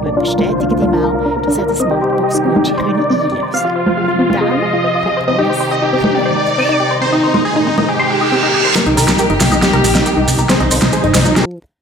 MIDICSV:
0, 0, Header, 1, 7, 480
1, 0, Start_track
1, 0, Key_signature, -3, "minor"
1, 0, Tempo, 434783
1, 65, Time_signature, 4, 2, 24, 8
1, 12647, End_track
2, 0, Start_track
2, 0, Title_t, "Supersaw synth"
2, 0, Program_c, 0, 81
2, 66, Note_on_c, 0, 74, 93
2, 170, Note_off_c, 0, 74, 0
2, 186, Note_on_c, 0, 65, 62
2, 290, Note_off_c, 0, 65, 0
2, 306, Note_on_c, 0, 65, 58
2, 410, Note_off_c, 0, 65, 0
2, 425, Note_on_c, 0, 65, 62
2, 530, Note_off_c, 0, 65, 0
2, 545, Note_on_c, 0, 72, 93
2, 650, Note_off_c, 0, 72, 0
2, 665, Note_on_c, 0, 65, 60
2, 770, Note_off_c, 0, 65, 0
2, 786, Note_on_c, 0, 65, 58
2, 890, Note_off_c, 0, 65, 0
2, 906, Note_on_c, 0, 65, 62
2, 1010, Note_off_c, 0, 65, 0
2, 1026, Note_on_c, 0, 70, 92
2, 1890, Note_off_c, 0, 70, 0
2, 1985, Note_on_c, 0, 75, 98
2, 2090, Note_off_c, 0, 75, 0
2, 2106, Note_on_c, 0, 67, 63
2, 2210, Note_off_c, 0, 67, 0
2, 2225, Note_on_c, 0, 67, 62
2, 2329, Note_off_c, 0, 67, 0
2, 2346, Note_on_c, 0, 67, 63
2, 2450, Note_off_c, 0, 67, 0
2, 2466, Note_on_c, 0, 75, 89
2, 2570, Note_off_c, 0, 75, 0
2, 2586, Note_on_c, 0, 67, 62
2, 2690, Note_off_c, 0, 67, 0
2, 2706, Note_on_c, 0, 67, 60
2, 2810, Note_off_c, 0, 67, 0
2, 2826, Note_on_c, 0, 67, 60
2, 2930, Note_off_c, 0, 67, 0
2, 2945, Note_on_c, 0, 74, 96
2, 3809, Note_off_c, 0, 74, 0
2, 3905, Note_on_c, 0, 77, 95
2, 4010, Note_off_c, 0, 77, 0
2, 4026, Note_on_c, 0, 65, 66
2, 4130, Note_off_c, 0, 65, 0
2, 4146, Note_on_c, 0, 65, 61
2, 4250, Note_off_c, 0, 65, 0
2, 4266, Note_on_c, 0, 65, 62
2, 4370, Note_off_c, 0, 65, 0
2, 4386, Note_on_c, 0, 77, 89
2, 4490, Note_off_c, 0, 77, 0
2, 4507, Note_on_c, 0, 65, 64
2, 4610, Note_off_c, 0, 65, 0
2, 4626, Note_on_c, 0, 65, 62
2, 4730, Note_off_c, 0, 65, 0
2, 4745, Note_on_c, 0, 65, 63
2, 4850, Note_off_c, 0, 65, 0
2, 4866, Note_on_c, 0, 75, 94
2, 5730, Note_off_c, 0, 75, 0
2, 5826, Note_on_c, 0, 75, 99
2, 5930, Note_off_c, 0, 75, 0
2, 5946, Note_on_c, 0, 67, 64
2, 6050, Note_off_c, 0, 67, 0
2, 6066, Note_on_c, 0, 67, 62
2, 6170, Note_off_c, 0, 67, 0
2, 6186, Note_on_c, 0, 67, 63
2, 6290, Note_off_c, 0, 67, 0
2, 6307, Note_on_c, 0, 75, 92
2, 6410, Note_off_c, 0, 75, 0
2, 6426, Note_on_c, 0, 67, 64
2, 6530, Note_off_c, 0, 67, 0
2, 6547, Note_on_c, 0, 67, 58
2, 6650, Note_off_c, 0, 67, 0
2, 6666, Note_on_c, 0, 67, 65
2, 6770, Note_off_c, 0, 67, 0
2, 6786, Note_on_c, 0, 74, 97
2, 7650, Note_off_c, 0, 74, 0
2, 7745, Note_on_c, 0, 72, 98
2, 7850, Note_off_c, 0, 72, 0
2, 7865, Note_on_c, 0, 63, 64
2, 7969, Note_off_c, 0, 63, 0
2, 7985, Note_on_c, 0, 63, 61
2, 8090, Note_off_c, 0, 63, 0
2, 8105, Note_on_c, 0, 63, 65
2, 8210, Note_off_c, 0, 63, 0
2, 8225, Note_on_c, 0, 68, 90
2, 8330, Note_off_c, 0, 68, 0
2, 8345, Note_on_c, 0, 63, 66
2, 8449, Note_off_c, 0, 63, 0
2, 8465, Note_on_c, 0, 63, 61
2, 8569, Note_off_c, 0, 63, 0
2, 8585, Note_on_c, 0, 63, 64
2, 8690, Note_off_c, 0, 63, 0
2, 8704, Note_on_c, 0, 67, 94
2, 9569, Note_off_c, 0, 67, 0
2, 9664, Note_on_c, 0, 67, 72
2, 9664, Note_on_c, 0, 70, 97
2, 9769, Note_off_c, 0, 67, 0
2, 9769, Note_off_c, 0, 70, 0
2, 9785, Note_on_c, 0, 63, 64
2, 9889, Note_off_c, 0, 63, 0
2, 9905, Note_on_c, 0, 63, 61
2, 10010, Note_off_c, 0, 63, 0
2, 10025, Note_on_c, 0, 63, 62
2, 10129, Note_off_c, 0, 63, 0
2, 10145, Note_on_c, 0, 67, 75
2, 10145, Note_on_c, 0, 70, 93
2, 10250, Note_off_c, 0, 67, 0
2, 10250, Note_off_c, 0, 70, 0
2, 10265, Note_on_c, 0, 63, 63
2, 10370, Note_off_c, 0, 63, 0
2, 10386, Note_on_c, 0, 63, 59
2, 10490, Note_off_c, 0, 63, 0
2, 10505, Note_on_c, 0, 63, 63
2, 10610, Note_off_c, 0, 63, 0
2, 10625, Note_on_c, 0, 63, 76
2, 10625, Note_on_c, 0, 67, 95
2, 11489, Note_off_c, 0, 63, 0
2, 11489, Note_off_c, 0, 67, 0
2, 11586, Note_on_c, 0, 68, 72
2, 11586, Note_on_c, 0, 72, 95
2, 11690, Note_off_c, 0, 68, 0
2, 11690, Note_off_c, 0, 72, 0
2, 11706, Note_on_c, 0, 63, 64
2, 11810, Note_off_c, 0, 63, 0
2, 11825, Note_on_c, 0, 63, 63
2, 11930, Note_off_c, 0, 63, 0
2, 11945, Note_on_c, 0, 63, 61
2, 12050, Note_off_c, 0, 63, 0
2, 12065, Note_on_c, 0, 68, 76
2, 12065, Note_on_c, 0, 72, 91
2, 12169, Note_off_c, 0, 68, 0
2, 12169, Note_off_c, 0, 72, 0
2, 12185, Note_on_c, 0, 63, 66
2, 12289, Note_off_c, 0, 63, 0
2, 12305, Note_on_c, 0, 63, 62
2, 12410, Note_off_c, 0, 63, 0
2, 12425, Note_on_c, 0, 63, 64
2, 12530, Note_off_c, 0, 63, 0
2, 12544, Note_on_c, 0, 67, 81
2, 12545, Note_on_c, 0, 70, 96
2, 12647, Note_off_c, 0, 67, 0
2, 12647, Note_off_c, 0, 70, 0
2, 12647, End_track
3, 0, Start_track
3, 0, Title_t, "Synth arpeggio sound"
3, 0, Program_c, 1, 84
3, 66, Note_on_c, 1, 58, 78
3, 110, Note_off_c, 1, 58, 0
3, 185, Note_on_c, 1, 62, 100
3, 212, Note_off_c, 1, 62, 0
3, 306, Note_on_c, 1, 70, 78
3, 350, Note_off_c, 1, 70, 0
3, 426, Note_on_c, 1, 70, 75
3, 452, Note_off_c, 1, 70, 0
3, 546, Note_on_c, 1, 65, 79
3, 572, Note_off_c, 1, 65, 0
3, 666, Note_on_c, 1, 62, 78
3, 710, Note_off_c, 1, 62, 0
3, 786, Note_on_c, 1, 58, 79
3, 812, Note_off_c, 1, 58, 0
3, 906, Note_on_c, 1, 62, 96
3, 950, Note_off_c, 1, 62, 0
3, 1026, Note_on_c, 1, 65, 76
3, 1070, Note_off_c, 1, 65, 0
3, 1146, Note_on_c, 1, 70, 96
3, 1172, Note_off_c, 1, 70, 0
3, 1265, Note_on_c, 1, 65, 73
3, 1310, Note_off_c, 1, 65, 0
3, 1385, Note_on_c, 1, 62, 79
3, 1412, Note_off_c, 1, 62, 0
3, 1506, Note_on_c, 1, 58, 81
3, 1532, Note_off_c, 1, 58, 0
3, 1626, Note_on_c, 1, 62, 78
3, 1670, Note_off_c, 1, 62, 0
3, 1746, Note_on_c, 1, 65, 72
3, 1772, Note_off_c, 1, 65, 0
3, 1866, Note_on_c, 1, 70, 72
3, 1892, Note_off_c, 1, 70, 0
3, 1986, Note_on_c, 1, 60, 82
3, 2030, Note_off_c, 1, 60, 0
3, 2105, Note_on_c, 1, 63, 96
3, 2132, Note_off_c, 1, 63, 0
3, 2225, Note_on_c, 1, 72, 76
3, 2270, Note_off_c, 1, 72, 0
3, 2345, Note_on_c, 1, 72, 74
3, 2372, Note_off_c, 1, 72, 0
3, 2465, Note_on_c, 1, 67, 75
3, 2492, Note_off_c, 1, 67, 0
3, 2585, Note_on_c, 1, 63, 74
3, 2629, Note_off_c, 1, 63, 0
3, 2704, Note_on_c, 1, 60, 74
3, 2732, Note_off_c, 1, 60, 0
3, 2824, Note_on_c, 1, 63, 96
3, 2869, Note_off_c, 1, 63, 0
3, 2944, Note_on_c, 1, 67, 83
3, 2989, Note_off_c, 1, 67, 0
3, 3064, Note_on_c, 1, 72, 101
3, 3092, Note_off_c, 1, 72, 0
3, 3184, Note_on_c, 1, 67, 74
3, 3229, Note_off_c, 1, 67, 0
3, 3305, Note_on_c, 1, 63, 77
3, 3332, Note_off_c, 1, 63, 0
3, 3424, Note_on_c, 1, 60, 81
3, 3452, Note_off_c, 1, 60, 0
3, 3545, Note_on_c, 1, 63, 78
3, 3589, Note_off_c, 1, 63, 0
3, 3664, Note_on_c, 1, 67, 74
3, 3692, Note_off_c, 1, 67, 0
3, 3784, Note_on_c, 1, 72, 73
3, 3812, Note_off_c, 1, 72, 0
3, 3905, Note_on_c, 1, 60, 78
3, 3949, Note_off_c, 1, 60, 0
3, 4024, Note_on_c, 1, 65, 96
3, 4052, Note_off_c, 1, 65, 0
3, 4145, Note_on_c, 1, 72, 73
3, 4189, Note_off_c, 1, 72, 0
3, 4265, Note_on_c, 1, 72, 76
3, 4292, Note_off_c, 1, 72, 0
3, 4385, Note_on_c, 1, 68, 74
3, 4412, Note_off_c, 1, 68, 0
3, 4505, Note_on_c, 1, 65, 70
3, 4549, Note_off_c, 1, 65, 0
3, 4625, Note_on_c, 1, 60, 79
3, 4652, Note_off_c, 1, 60, 0
3, 4745, Note_on_c, 1, 65, 99
3, 4790, Note_off_c, 1, 65, 0
3, 4865, Note_on_c, 1, 68, 79
3, 4910, Note_off_c, 1, 68, 0
3, 4985, Note_on_c, 1, 72, 104
3, 5012, Note_off_c, 1, 72, 0
3, 5105, Note_on_c, 1, 68, 74
3, 5150, Note_off_c, 1, 68, 0
3, 5225, Note_on_c, 1, 65, 76
3, 5252, Note_off_c, 1, 65, 0
3, 5346, Note_on_c, 1, 60, 82
3, 5372, Note_off_c, 1, 60, 0
3, 5466, Note_on_c, 1, 65, 76
3, 5510, Note_off_c, 1, 65, 0
3, 5586, Note_on_c, 1, 68, 74
3, 5612, Note_off_c, 1, 68, 0
3, 5706, Note_on_c, 1, 72, 78
3, 5732, Note_off_c, 1, 72, 0
3, 5826, Note_on_c, 1, 60, 80
3, 5870, Note_off_c, 1, 60, 0
3, 5945, Note_on_c, 1, 63, 104
3, 5972, Note_off_c, 1, 63, 0
3, 6065, Note_on_c, 1, 72, 77
3, 6110, Note_off_c, 1, 72, 0
3, 6186, Note_on_c, 1, 72, 73
3, 6212, Note_off_c, 1, 72, 0
3, 6305, Note_on_c, 1, 67, 78
3, 6332, Note_off_c, 1, 67, 0
3, 6426, Note_on_c, 1, 63, 76
3, 6470, Note_off_c, 1, 63, 0
3, 6546, Note_on_c, 1, 60, 78
3, 6572, Note_off_c, 1, 60, 0
3, 6666, Note_on_c, 1, 63, 97
3, 6710, Note_off_c, 1, 63, 0
3, 6786, Note_on_c, 1, 67, 81
3, 6830, Note_off_c, 1, 67, 0
3, 6906, Note_on_c, 1, 72, 100
3, 6932, Note_off_c, 1, 72, 0
3, 7026, Note_on_c, 1, 67, 76
3, 7070, Note_off_c, 1, 67, 0
3, 7146, Note_on_c, 1, 63, 76
3, 7172, Note_off_c, 1, 63, 0
3, 7266, Note_on_c, 1, 60, 77
3, 7292, Note_off_c, 1, 60, 0
3, 7386, Note_on_c, 1, 63, 79
3, 7430, Note_off_c, 1, 63, 0
3, 7506, Note_on_c, 1, 67, 74
3, 7532, Note_off_c, 1, 67, 0
3, 7626, Note_on_c, 1, 72, 74
3, 7652, Note_off_c, 1, 72, 0
3, 7746, Note_on_c, 1, 60, 83
3, 7790, Note_off_c, 1, 60, 0
3, 7866, Note_on_c, 1, 63, 101
3, 7892, Note_off_c, 1, 63, 0
3, 7986, Note_on_c, 1, 72, 73
3, 8030, Note_off_c, 1, 72, 0
3, 8106, Note_on_c, 1, 72, 71
3, 8132, Note_off_c, 1, 72, 0
3, 8226, Note_on_c, 1, 68, 80
3, 8252, Note_off_c, 1, 68, 0
3, 8346, Note_on_c, 1, 63, 75
3, 8390, Note_off_c, 1, 63, 0
3, 8465, Note_on_c, 1, 60, 76
3, 8492, Note_off_c, 1, 60, 0
3, 8585, Note_on_c, 1, 63, 99
3, 8630, Note_off_c, 1, 63, 0
3, 8705, Note_on_c, 1, 68, 81
3, 8750, Note_off_c, 1, 68, 0
3, 8825, Note_on_c, 1, 72, 101
3, 8852, Note_off_c, 1, 72, 0
3, 8945, Note_on_c, 1, 68, 71
3, 8990, Note_off_c, 1, 68, 0
3, 9065, Note_on_c, 1, 63, 73
3, 9092, Note_off_c, 1, 63, 0
3, 9185, Note_on_c, 1, 60, 80
3, 9212, Note_off_c, 1, 60, 0
3, 9305, Note_on_c, 1, 63, 79
3, 9350, Note_off_c, 1, 63, 0
3, 9425, Note_on_c, 1, 68, 76
3, 9452, Note_off_c, 1, 68, 0
3, 9545, Note_on_c, 1, 72, 73
3, 9572, Note_off_c, 1, 72, 0
3, 9666, Note_on_c, 1, 58, 80
3, 9710, Note_off_c, 1, 58, 0
3, 9786, Note_on_c, 1, 63, 95
3, 9812, Note_off_c, 1, 63, 0
3, 9906, Note_on_c, 1, 70, 75
3, 9950, Note_off_c, 1, 70, 0
3, 10026, Note_on_c, 1, 70, 72
3, 10052, Note_off_c, 1, 70, 0
3, 10146, Note_on_c, 1, 67, 76
3, 10172, Note_off_c, 1, 67, 0
3, 10266, Note_on_c, 1, 63, 76
3, 10310, Note_off_c, 1, 63, 0
3, 10386, Note_on_c, 1, 58, 78
3, 10412, Note_off_c, 1, 58, 0
3, 10506, Note_on_c, 1, 63, 96
3, 10550, Note_off_c, 1, 63, 0
3, 10626, Note_on_c, 1, 67, 79
3, 10670, Note_off_c, 1, 67, 0
3, 10746, Note_on_c, 1, 70, 102
3, 10772, Note_off_c, 1, 70, 0
3, 10866, Note_on_c, 1, 67, 74
3, 10910, Note_off_c, 1, 67, 0
3, 10986, Note_on_c, 1, 63, 82
3, 11012, Note_off_c, 1, 63, 0
3, 11106, Note_on_c, 1, 58, 87
3, 11132, Note_off_c, 1, 58, 0
3, 11226, Note_on_c, 1, 63, 81
3, 11270, Note_off_c, 1, 63, 0
3, 11345, Note_on_c, 1, 67, 73
3, 11372, Note_off_c, 1, 67, 0
3, 11465, Note_on_c, 1, 70, 73
3, 11492, Note_off_c, 1, 70, 0
3, 11585, Note_on_c, 1, 60, 81
3, 11630, Note_off_c, 1, 60, 0
3, 11705, Note_on_c, 1, 63, 105
3, 11732, Note_off_c, 1, 63, 0
3, 11825, Note_on_c, 1, 72, 72
3, 11870, Note_off_c, 1, 72, 0
3, 11945, Note_on_c, 1, 72, 76
3, 11972, Note_off_c, 1, 72, 0
3, 12065, Note_on_c, 1, 68, 76
3, 12092, Note_off_c, 1, 68, 0
3, 12186, Note_on_c, 1, 63, 72
3, 12230, Note_off_c, 1, 63, 0
3, 12305, Note_on_c, 1, 60, 78
3, 12332, Note_off_c, 1, 60, 0
3, 12425, Note_on_c, 1, 63, 104
3, 12470, Note_off_c, 1, 63, 0
3, 12546, Note_on_c, 1, 68, 83
3, 12590, Note_off_c, 1, 68, 0
3, 12647, End_track
4, 0, Start_track
4, 0, Title_t, "String section"
4, 0, Program_c, 2, 48
4, 0, Note_on_c, 2, 36, 75
4, 0, Note_on_c, 2, 46, 71
4, 65, Note_on_c, 2, 50, 70
4, 65, Note_on_c, 2, 53, 68
4, 65, Note_on_c, 2, 62, 87
4, 1947, Note_off_c, 2, 36, 0
4, 1947, Note_off_c, 2, 46, 0
4, 1966, Note_off_c, 2, 50, 0
4, 1966, Note_off_c, 2, 53, 0
4, 1966, Note_off_c, 2, 62, 0
4, 1985, Note_on_c, 2, 48, 79
4, 1985, Note_on_c, 2, 51, 70
4, 1985, Note_on_c, 2, 55, 69
4, 1985, Note_on_c, 2, 63, 86
4, 3886, Note_off_c, 2, 51, 0
4, 3886, Note_off_c, 2, 55, 0
4, 3886, Note_off_c, 2, 63, 0
4, 3905, Note_on_c, 2, 53, 68
4, 3905, Note_on_c, 2, 56, 71
4, 3905, Note_on_c, 2, 65, 87
4, 5806, Note_off_c, 2, 53, 0
4, 5806, Note_off_c, 2, 56, 0
4, 5806, Note_off_c, 2, 65, 0
4, 5825, Note_on_c, 2, 55, 75
4, 5826, Note_on_c, 2, 51, 73
4, 5826, Note_on_c, 2, 63, 85
4, 7726, Note_off_c, 2, 55, 0
4, 7746, Note_on_c, 2, 56, 72
4, 9621, Note_off_c, 2, 48, 0
4, 9627, Note_off_c, 2, 51, 0
4, 9627, Note_off_c, 2, 63, 0
4, 9646, Note_off_c, 2, 56, 0
4, 9665, Note_on_c, 2, 51, 80
4, 9665, Note_on_c, 2, 55, 70
4, 9665, Note_on_c, 2, 58, 70
4, 9665, Note_on_c, 2, 67, 90
4, 11566, Note_off_c, 2, 55, 0
4, 11566, Note_off_c, 2, 58, 0
4, 11566, Note_off_c, 2, 67, 0
4, 11585, Note_on_c, 2, 48, 78
4, 11585, Note_on_c, 2, 56, 73
4, 11585, Note_on_c, 2, 63, 85
4, 12647, Note_off_c, 2, 48, 0
4, 12647, Note_off_c, 2, 51, 0
4, 12647, Note_off_c, 2, 56, 0
4, 12647, Note_off_c, 2, 63, 0
4, 12647, End_track
5, 0, Start_track
5, 0, Title_t, "Analog synth bass"
5, 0, Program_c, 3, 38
5, 9786, Note_on_c, 3, 36, 86
5, 9886, Note_off_c, 3, 36, 0
5, 9906, Note_on_c, 3, 36, 92
5, 10006, Note_off_c, 3, 36, 0
5, 10026, Note_on_c, 3, 36, 84
5, 10126, Note_off_c, 3, 36, 0
5, 10266, Note_on_c, 3, 31, 90
5, 10366, Note_off_c, 3, 31, 0
5, 10386, Note_on_c, 3, 36, 100
5, 10486, Note_off_c, 3, 36, 0
5, 10506, Note_on_c, 3, 36, 93
5, 10606, Note_off_c, 3, 36, 0
5, 10746, Note_on_c, 3, 36, 87
5, 10846, Note_off_c, 3, 36, 0
5, 10866, Note_on_c, 3, 34, 94
5, 10966, Note_off_c, 3, 34, 0
5, 10986, Note_on_c, 3, 36, 91
5, 11086, Note_off_c, 3, 36, 0
5, 11226, Note_on_c, 3, 36, 89
5, 11327, Note_off_c, 3, 36, 0
5, 11346, Note_on_c, 3, 36, 94
5, 11447, Note_off_c, 3, 36, 0
5, 11465, Note_on_c, 3, 36, 91
5, 11566, Note_off_c, 3, 36, 0
5, 11706, Note_on_c, 3, 36, 87
5, 11806, Note_off_c, 3, 36, 0
5, 11826, Note_on_c, 3, 36, 100
5, 11926, Note_off_c, 3, 36, 0
5, 11945, Note_on_c, 3, 36, 91
5, 12046, Note_off_c, 3, 36, 0
5, 12185, Note_on_c, 3, 31, 90
5, 12286, Note_off_c, 3, 31, 0
5, 12305, Note_on_c, 3, 36, 101
5, 12406, Note_off_c, 3, 36, 0
5, 12426, Note_on_c, 3, 36, 92
5, 12527, Note_off_c, 3, 36, 0
5, 12647, End_track
6, 0, Start_track
6, 0, Title_t, "Reverse cymbal"
6, 0, Program_c, 4, 119
6, 8705, Note_on_c, 4, 60, 78
6, 9666, Note_off_c, 4, 60, 0
6, 12647, End_track
7, 0, Start_track
7, 0, Title_t, "Drums"
7, 426, Note_on_c, 9, 63, 65
7, 536, Note_off_c, 9, 63, 0
7, 905, Note_on_c, 9, 63, 78
7, 1016, Note_off_c, 9, 63, 0
7, 2825, Note_on_c, 9, 63, 79
7, 2936, Note_off_c, 9, 63, 0
7, 4266, Note_on_c, 9, 63, 61
7, 4376, Note_off_c, 9, 63, 0
7, 4746, Note_on_c, 9, 63, 83
7, 4856, Note_off_c, 9, 63, 0
7, 6666, Note_on_c, 9, 63, 78
7, 6776, Note_off_c, 9, 63, 0
7, 8106, Note_on_c, 9, 63, 61
7, 8216, Note_off_c, 9, 63, 0
7, 8586, Note_on_c, 9, 63, 75
7, 8696, Note_off_c, 9, 63, 0
7, 9666, Note_on_c, 9, 38, 44
7, 9666, Note_on_c, 9, 42, 91
7, 9669, Note_on_c, 9, 70, 35
7, 9776, Note_off_c, 9, 38, 0
7, 9776, Note_off_c, 9, 42, 0
7, 9779, Note_off_c, 9, 70, 0
7, 9786, Note_on_c, 9, 42, 37
7, 9896, Note_off_c, 9, 42, 0
7, 9906, Note_on_c, 9, 46, 98
7, 9912, Note_on_c, 9, 70, 89
7, 10016, Note_off_c, 9, 46, 0
7, 10022, Note_off_c, 9, 70, 0
7, 10024, Note_on_c, 9, 70, 48
7, 10026, Note_on_c, 9, 38, 44
7, 10135, Note_off_c, 9, 70, 0
7, 10136, Note_off_c, 9, 38, 0
7, 10137, Note_on_c, 9, 70, 37
7, 10145, Note_on_c, 9, 42, 90
7, 10248, Note_off_c, 9, 70, 0
7, 10256, Note_off_c, 9, 42, 0
7, 10266, Note_on_c, 9, 42, 41
7, 10376, Note_off_c, 9, 42, 0
7, 10378, Note_on_c, 9, 70, 101
7, 10386, Note_on_c, 9, 38, 51
7, 10386, Note_on_c, 9, 46, 108
7, 10489, Note_off_c, 9, 70, 0
7, 10496, Note_off_c, 9, 38, 0
7, 10496, Note_off_c, 9, 46, 0
7, 10506, Note_on_c, 9, 42, 39
7, 10506, Note_on_c, 9, 63, 73
7, 10508, Note_on_c, 9, 70, 53
7, 10616, Note_off_c, 9, 42, 0
7, 10616, Note_off_c, 9, 63, 0
7, 10619, Note_off_c, 9, 70, 0
7, 10625, Note_on_c, 9, 38, 49
7, 10625, Note_on_c, 9, 42, 91
7, 10631, Note_on_c, 9, 70, 39
7, 10736, Note_off_c, 9, 38, 0
7, 10736, Note_off_c, 9, 42, 0
7, 10742, Note_off_c, 9, 70, 0
7, 10746, Note_on_c, 9, 42, 41
7, 10856, Note_off_c, 9, 42, 0
7, 10866, Note_on_c, 9, 46, 102
7, 10867, Note_on_c, 9, 70, 87
7, 10976, Note_off_c, 9, 46, 0
7, 10978, Note_off_c, 9, 70, 0
7, 10983, Note_on_c, 9, 70, 57
7, 10986, Note_on_c, 9, 38, 41
7, 11093, Note_off_c, 9, 70, 0
7, 11096, Note_off_c, 9, 38, 0
7, 11105, Note_on_c, 9, 42, 91
7, 11115, Note_on_c, 9, 70, 35
7, 11216, Note_off_c, 9, 42, 0
7, 11225, Note_off_c, 9, 70, 0
7, 11346, Note_on_c, 9, 46, 109
7, 11349, Note_on_c, 9, 70, 94
7, 11456, Note_off_c, 9, 46, 0
7, 11460, Note_off_c, 9, 70, 0
7, 11466, Note_on_c, 9, 70, 45
7, 11577, Note_off_c, 9, 70, 0
7, 11585, Note_on_c, 9, 38, 49
7, 11585, Note_on_c, 9, 42, 89
7, 11585, Note_on_c, 9, 70, 36
7, 11695, Note_off_c, 9, 70, 0
7, 11696, Note_off_c, 9, 38, 0
7, 11696, Note_off_c, 9, 42, 0
7, 11706, Note_on_c, 9, 42, 38
7, 11816, Note_off_c, 9, 42, 0
7, 11822, Note_on_c, 9, 70, 92
7, 11826, Note_on_c, 9, 46, 105
7, 11932, Note_off_c, 9, 70, 0
7, 11936, Note_off_c, 9, 46, 0
7, 11936, Note_on_c, 9, 70, 51
7, 11946, Note_on_c, 9, 38, 49
7, 11946, Note_on_c, 9, 63, 60
7, 12046, Note_off_c, 9, 70, 0
7, 12056, Note_off_c, 9, 38, 0
7, 12056, Note_off_c, 9, 63, 0
7, 12061, Note_on_c, 9, 70, 36
7, 12065, Note_on_c, 9, 42, 87
7, 12172, Note_off_c, 9, 70, 0
7, 12176, Note_off_c, 9, 42, 0
7, 12185, Note_on_c, 9, 42, 37
7, 12296, Note_off_c, 9, 42, 0
7, 12300, Note_on_c, 9, 70, 96
7, 12305, Note_on_c, 9, 38, 59
7, 12305, Note_on_c, 9, 46, 113
7, 12410, Note_off_c, 9, 70, 0
7, 12416, Note_off_c, 9, 38, 0
7, 12416, Note_off_c, 9, 46, 0
7, 12426, Note_on_c, 9, 63, 73
7, 12426, Note_on_c, 9, 70, 59
7, 12536, Note_off_c, 9, 63, 0
7, 12537, Note_off_c, 9, 70, 0
7, 12546, Note_on_c, 9, 38, 57
7, 12546, Note_on_c, 9, 42, 90
7, 12552, Note_on_c, 9, 70, 37
7, 12647, Note_off_c, 9, 38, 0
7, 12647, Note_off_c, 9, 42, 0
7, 12647, Note_off_c, 9, 70, 0
7, 12647, End_track
0, 0, End_of_file